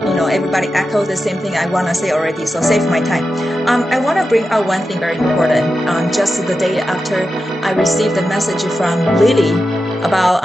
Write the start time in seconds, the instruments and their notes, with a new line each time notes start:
0.01 tonewheel organ D3 A3 F#4 C#5, grand piano D3 A3 C#4 D4
0.05 grand piano F#4 C#5
2.61 grand piano E3 B3 D4 E4 G#4 D5, tonewheel organ G#3 B3 D4 E4 B4
4.34 tonewheel organ E5
4.55 tonewheel organ D5
4.78 tonewheel organ C#5
4.98 tonewheel organ B4
5.18 tonewheel organ D#3 A3 B3 D#4 F#4 B4, grand piano D#3 B3 D#4 F#4 A4
5.22 grand piano C#5
5.29 grand piano D#5
7.76 grand piano E3 D4 E4 G#4 B4 E5, tonewheel organ G#3 B3 D4 E4 A#4
7.84 tonewheel organ B4
9.06 grand piano A2 C4 G4 A4 B4 E5, tonewheel organ A3 C#4 E4 G4 B4
9.12 grand piano C#4
9.48 tonewheel organ E5
9.91 tonewheel organ G5